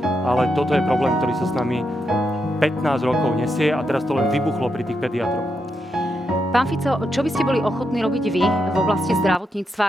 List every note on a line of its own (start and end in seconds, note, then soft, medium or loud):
0.03 2.05 F#2 medium
0.03 1.03 D#5 medium
0.03 0.29 G#5 medium
0.31 0.38 G#5 medium
0.37 1.04 D#3 soft
0.37 0.70 F#5 medium
0.71 1.40 F#3 soft
0.71 0.87 F#5 medium
0.89 1.07 F#5 medium
1.06 2.05 D#3 soft
1.06 2.05 D#5 medium
1.06 2.06 F#5 medium
1.06 2.12 A#5 medium
1.42 2.07 F#3 soft
1.75 2.08 A#3 medium
2.08 4.13 G#2 medium
2.08 3.08 B4 medium
2.08 3.08 D#5 medium
2.08 2.73 G#5 medium
2.43 3.10 D#3 soft
2.77 3.45 B3 medium
3.12 4.13 D#3 medium
3.12 4.13 B4 medium
3.12 4.13 D#5 medium
3.12 4.20 G#5 medium
3.47 4.14 B3 soft
3.83 4.16 D#4 medium
4.16 6.26 G#2 medium
4.16 5.19 G#4 medium
4.16 5.19 C#5 medium
4.16 5.23 F5 medium
4.51 5.20 F3 soft
4.86 5.56 F4 soft
5.21 5.92 F3 soft
5.21 6.27 C#5 soft
5.21 6.27 F5 soft
5.21 5.91 G#5 medium
5.58 6.27 F4 soft
5.94 6.29 F3 soft
5.94 6.31 G#5 medium
6.29 8.38 F#2 medium
6.29 7.33 C#5 medium
6.29 7.35 A#5 medium
6.65 7.33 C#3 soft
7.00 7.69 A#3 soft
7.35 8.38 C#3 soft
7.35 8.39 G#5 medium
7.35 8.38 A#5 medium
7.35 8.45 C#6 medium
7.70 8.39 A#3 soft
8.05 8.40 C#4 medium
8.40 9.35 F#2 medium
8.40 9.35 D#5 medium
8.40 9.35 F#5 medium
8.40 8.78 B5 medium
8.75 9.35 D#3 soft
8.75 9.08 A#5 medium
9.10 9.35 F#3 medium
9.10 9.25 A#5 medium
9.27 9.35 A#5 medium